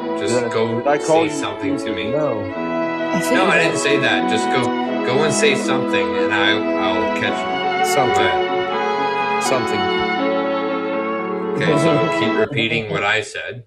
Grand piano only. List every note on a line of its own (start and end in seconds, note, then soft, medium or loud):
0.00 0.83 A2 soft
0.85 1.66 C#4 soft
0.85 1.66 E4 soft
0.85 1.67 A4 soft
1.71 2.51 C#4 soft
1.71 2.51 E4 soft
1.71 2.51 A4 soft
2.55 4.85 E2 soft
2.81 3.23 B2 soft
3.07 3.49 B3 soft
3.33 3.75 E4 soft
3.59 4.01 G#4 soft
3.86 4.28 E4 soft
4.12 4.53 B3 soft
4.38 4.79 B2 soft
4.63 4.88 B3 soft
4.88 7.22 G#2 soft
5.14 5.54 G#3 soft
5.39 5.80 B3 soft
5.64 6.08 E4 soft
5.91 6.37 B4 soft
6.19 6.64 E4 soft
6.47 6.90 B3 soft
6.75 7.16 G#3 soft
7.00 7.26 B3 soft
7.26 9.42 F#2 soft
7.51 7.91 C#3 soft
7.76 8.16 A3 soft
8.02 8.40 C#4 soft
8.24 8.64 C#5 soft
8.48 8.87 C#4 soft
8.72 9.11 A3 soft
8.97 9.36 C#3 soft
9.20 9.45 A3 soft
9.45 11.63 A2 medium
9.69 10.09 F#3 soft
9.94 10.33 A3 soft
10.18 10.58 C#4 soft
10.43 10.83 C#5 soft
10.68 11.08 C#4 soft
10.93 11.33 A3 soft
11.18 11.58 F#3 soft
11.41 11.67 A3 soft
11.66 12.45 A2 medium
11.92 12.37 E3 soft
12.20 12.45 A3 soft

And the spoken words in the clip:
Just Did I, go did I call say you something to me. No. I think No, I didn't say that. Just go go and say something and I I'll catch you. Something. Something. Okay, so keep repeating what I said.